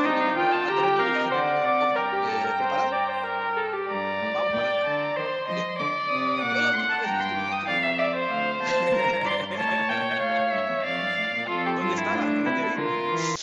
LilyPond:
<<
  \new Staff \with { instrumentName = "Violin" } { \time 3/4 \key g \minor \tempo 4 = 94 g''2 fis''4 | bes''2~ bes''8 r8 | bes''4 g''8 a''16 bes''16 c'''4 | d'''8 ees'''8 d'''8 c'''16 a''16 bes''16 c'''16 d'''16 ees'''16 |
d''8 e''8 f''8 a''8 bes''8 c'''8 | a''8 g''8 f''8 e''8 d''4 | \key f \major a'4 f'8 g'16 a'16 bes'4 | }
  \new Staff \with { instrumentName = "Violin" } { \time 3/4 \key g \minor ees''16 f''16 g''16 a''16 bes''16 g''16 f''16 ees''16 d''4 | g''2~ g''8 r8 | d''2 c''8 ees''8 | d''4 fis''4 g''4 |
f''16 e''16 d''16 c''4~ c''16 bes'8 d''8 | cis''2 f''4 | \key f \major f'16 g'16 f'16 e'16 d'8 e'8 f'4 | }
  \new Staff \with { instrumentName = "Viola" } { \time 3/4 \key g \minor ees'8 f'8 g'8 bes'8 c''8 d''8 | bes'16 g'16 a'16 bes'16 c''8 d''16 c''16 bes'8 a'16 g'16 | r2. | r2. |
r2. | r2. | \key f \major r2. | }
  \new Staff \with { instrumentName = "Cello" } { \clef bass \time 3/4 \key g \minor c8 ees8 d8 c8 d8 c8 | g,2~ g,8 r8 | g,8 a,8 bes,8 d8 ees8 f8 | d8 c8 bes,8 a,8 g,4 |
f,4 d,8 e,16 f,16 g,4 | a,8 bes,8 a,8 g,16 e,16 f,16 g,16 a,16 bes,16 | \key f \major f,8 g,8 a,8 c8 d8 e8 | }
>>